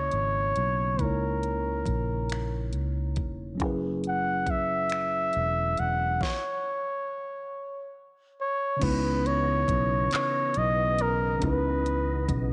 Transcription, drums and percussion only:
0.11 closed hi-hat soft
0.56 closed hi-hat medium
0.99 kick medium
0.99 closed hi-hat medium
1.43 closed hi-hat soft
1.86 kick medium
1.86 closed hi-hat medium
2.30 finger snap medium
2.30 closed hi-hat medium
2.73 closed hi-hat soft
3.16 kick medium
3.16 closed hi-hat soft
3.60 kick loud
3.60 closed hi-hat medium
4.04 closed hi-hat soft
4.46 kick medium
4.46 closed hi-hat medium
4.90 finger snap loud
4.90 closed hi-hat medium
5.33 closed hi-hat soft
5.77 closed hi-hat medium
6.21 kick loud
6.21 snare medium
8.82 kick loud
8.82 closed hi-hat medium
8.82 crash loud
9.26 closed hi-hat soft
9.68 kick medium
9.68 closed hi-hat medium
10.11 clap loud
10.11 closed hi-hat medium
10.54 closed hi-hat medium
10.99 closed hi-hat medium
11.42 kick loud
11.42 closed hi-hat medium
11.86 closed hi-hat soft
12.29 kick loud
12.29 closed hi-hat medium

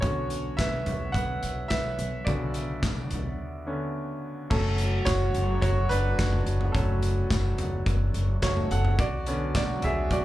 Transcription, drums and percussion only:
0.02 kick loud
0.02 closed hi-hat medium
0.30 closed hi-hat medium
0.59 kick loud
0.59 snare medium
0.59 clap medium
0.59 closed hi-hat medium
0.59 tambourine medium
0.86 closed hi-hat medium
0.86 floor tom medium
1.14 kick medium
1.14 closed hi-hat medium
1.43 closed hi-hat medium
1.70 kick medium
1.70 snare loud
1.70 clap medium
1.70 closed hi-hat medium
1.70 tambourine medium
1.99 closed hi-hat medium
2.27 kick loud
2.27 closed hi-hat medium
2.54 closed hi-hat medium
2.83 kick loud
2.83 snare medium
2.83 clap medium
2.83 closed hi-hat medium
2.83 tambourine medium
3.11 closed hi-hat medium
3.11 floor tom medium
4.51 kick loud
4.51 crash medium
4.78 closed hi-hat medium
5.07 kick loud
5.07 snare loud
5.07 clap medium
5.07 closed hi-hat loud
5.07 tambourine medium
5.34 closed hi-hat medium
5.62 kick loud
5.62 closed hi-hat medium
5.91 closed hi-hat medium
6.19 kick loud
6.19 snare loud
6.19 clap medium
6.19 closed hi-hat medium
6.19 tambourine medium
6.33 floor tom medium
6.47 closed hi-hat medium
6.61 floor tom medium
6.75 kick loud
6.75 closed hi-hat medium
7.03 closed hi-hat medium
7.31 kick loud
7.31 snare loud
7.31 clap medium
7.31 closed hi-hat loud
7.31 tambourine medium
7.58 closed hi-hat medium
7.58 floor tom medium
7.86 kick loud
7.86 closed hi-hat medium
8.14 closed hi-hat medium
8.42 kick loud
8.42 snare loud
8.42 clap medium
8.42 closed hi-hat medium
8.42 tambourine medium
8.57 floor tom medium
8.71 closed hi-hat medium
8.85 floor tom medium
8.99 kick loud
8.99 closed hi-hat medium
9.26 closed hi-hat medium
9.55 kick loud
9.55 snare loud
9.55 clap medium
9.55 closed hi-hat loud
9.55 tambourine medium
9.82 closed hi-hat medium
9.82 floor tom medium
10.11 kick loud
10.11 closed hi-hat medium

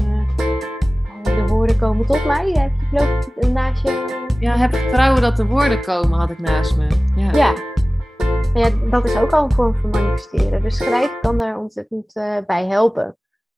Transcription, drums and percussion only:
0.38 closed hi-hat medium
0.38 tambourine medium
0.61 closed hi-hat medium
0.82 kick loud
0.82 closed hi-hat loud
1.25 closed hi-hat medium
1.25 tambourine soft
1.48 closed hi-hat soft
1.69 kick loud
1.69 cross-stick loud
1.69 closed hi-hat loud
2.13 closed hi-hat medium
2.13 tambourine medium
2.35 closed hi-hat soft
2.55 kick loud
2.55 closed hi-hat medium
2.99 closed hi-hat medium
2.99 tambourine medium
3.22 closed hi-hat soft
3.42 kick loud
3.42 cross-stick loud
3.42 closed hi-hat medium
3.87 closed hi-hat medium
3.87 tambourine medium
4.08 closed hi-hat medium
4.30 kick loud
4.30 closed hi-hat medium
4.74 closed hi-hat medium
4.74 tambourine soft
4.96 closed hi-hat medium
5.17 kick loud
5.17 cross-stick loud
5.17 closed hi-hat loud
5.60 closed hi-hat medium
5.60 tambourine medium
5.83 closed hi-hat medium
6.03 kick loud
6.03 closed hi-hat medium
6.47 closed hi-hat medium
6.47 tambourine soft
6.70 closed hi-hat medium
6.91 kick loud
6.91 cross-stick loud
6.91 closed hi-hat medium
7.34 closed hi-hat medium
7.34 tambourine medium
7.56 closed hi-hat medium
7.77 kick loud
7.77 closed hi-hat medium
8.20 closed hi-hat medium
8.20 tambourine soft
8.44 closed hi-hat soft
8.63 kick loud
8.63 cross-stick loud
8.63 closed hi-hat loud
8.63 high woodblock medium
9.07 closed hi-hat medium
9.07 tambourine medium
9.30 closed hi-hat soft
9.51 kick loud
9.51 closed hi-hat medium
9.94 closed hi-hat medium
9.94 tambourine medium
9.94 high woodblock medium
10.18 closed hi-hat soft
10.38 kick loud
10.38 cross-stick loud
10.38 closed hi-hat medium
10.79 open hi-hat medium
10.79 tambourine medium
11.03 closed hi-hat medium
11.03 high woodblock medium
11.24 kick loud
11.24 closed hi-hat medium

